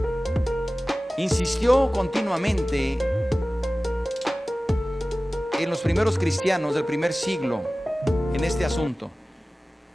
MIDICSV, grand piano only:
0, 0, Header, 1, 2, 480
1, 0, Start_track
1, 0, Tempo, 422535
1, 1488, Time_signature, 4, 2, 24, 8
1, 10082, End_track
2, 0, Start_track
2, 0, Title_t, "Grand piano"
2, 0, Program_c, 0, 0
2, 44, Note_on_c, 0, 70, 85
2, 236, Note_off_c, 0, 70, 0
2, 286, Note_on_c, 0, 72, 81
2, 478, Note_off_c, 0, 72, 0
2, 528, Note_on_c, 0, 70, 95
2, 719, Note_off_c, 0, 70, 0
2, 770, Note_on_c, 0, 72, 71
2, 960, Note_off_c, 0, 72, 0
2, 1013, Note_on_c, 0, 73, 81
2, 1202, Note_off_c, 0, 73, 0
2, 1246, Note_on_c, 0, 75, 77
2, 1438, Note_off_c, 0, 75, 0
2, 1490, Note_on_c, 0, 69, 96
2, 1828, Note_off_c, 0, 69, 0
2, 1849, Note_on_c, 0, 70, 73
2, 1944, Note_off_c, 0, 70, 0
2, 1966, Note_on_c, 0, 69, 77
2, 2157, Note_off_c, 0, 69, 0
2, 2207, Note_on_c, 0, 70, 82
2, 2398, Note_off_c, 0, 70, 0
2, 2447, Note_on_c, 0, 73, 91
2, 2638, Note_off_c, 0, 73, 0
2, 2691, Note_on_c, 0, 70, 63
2, 2881, Note_off_c, 0, 70, 0
2, 2928, Note_on_c, 0, 69, 89
2, 3119, Note_off_c, 0, 69, 0
2, 3166, Note_on_c, 0, 70, 83
2, 3358, Note_off_c, 0, 70, 0
2, 3410, Note_on_c, 0, 72, 101
2, 3748, Note_off_c, 0, 72, 0
2, 3770, Note_on_c, 0, 69, 82
2, 3865, Note_off_c, 0, 69, 0
2, 3885, Note_on_c, 0, 70, 77
2, 4077, Note_off_c, 0, 70, 0
2, 4126, Note_on_c, 0, 72, 82
2, 4318, Note_off_c, 0, 72, 0
2, 4370, Note_on_c, 0, 70, 92
2, 4560, Note_off_c, 0, 70, 0
2, 4608, Note_on_c, 0, 72, 73
2, 4799, Note_off_c, 0, 72, 0
2, 4850, Note_on_c, 0, 73, 78
2, 5040, Note_off_c, 0, 73, 0
2, 5086, Note_on_c, 0, 70, 85
2, 5278, Note_off_c, 0, 70, 0
2, 5328, Note_on_c, 0, 69, 105
2, 5667, Note_off_c, 0, 69, 0
2, 5691, Note_on_c, 0, 70, 84
2, 5785, Note_off_c, 0, 70, 0
2, 5812, Note_on_c, 0, 69, 71
2, 6002, Note_off_c, 0, 69, 0
2, 6056, Note_on_c, 0, 70, 82
2, 6244, Note_off_c, 0, 70, 0
2, 6284, Note_on_c, 0, 73, 95
2, 6476, Note_off_c, 0, 73, 0
2, 6534, Note_on_c, 0, 72, 77
2, 6723, Note_off_c, 0, 72, 0
2, 6763, Note_on_c, 0, 69, 78
2, 6956, Note_off_c, 0, 69, 0
2, 7008, Note_on_c, 0, 70, 76
2, 7199, Note_off_c, 0, 70, 0
2, 7249, Note_on_c, 0, 72, 100
2, 7587, Note_off_c, 0, 72, 0
2, 7609, Note_on_c, 0, 69, 82
2, 7704, Note_off_c, 0, 69, 0
2, 7726, Note_on_c, 0, 70, 82
2, 7918, Note_off_c, 0, 70, 0
2, 7976, Note_on_c, 0, 72, 83
2, 8164, Note_off_c, 0, 72, 0
2, 8209, Note_on_c, 0, 70, 87
2, 8400, Note_off_c, 0, 70, 0
2, 8450, Note_on_c, 0, 72, 75
2, 8640, Note_off_c, 0, 72, 0
2, 8691, Note_on_c, 0, 73, 75
2, 8881, Note_off_c, 0, 73, 0
2, 8930, Note_on_c, 0, 75, 72
2, 9120, Note_off_c, 0, 75, 0
2, 9168, Note_on_c, 0, 69, 94
2, 9507, Note_off_c, 0, 69, 0
2, 9528, Note_on_c, 0, 70, 75
2, 9623, Note_off_c, 0, 70, 0
2, 9648, Note_on_c, 0, 69, 78
2, 9839, Note_off_c, 0, 69, 0
2, 9894, Note_on_c, 0, 70, 81
2, 10082, Note_off_c, 0, 70, 0
2, 10082, End_track
0, 0, End_of_file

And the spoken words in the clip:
insistió continuamente en los primeros cristianos del primer siglo en este asunto.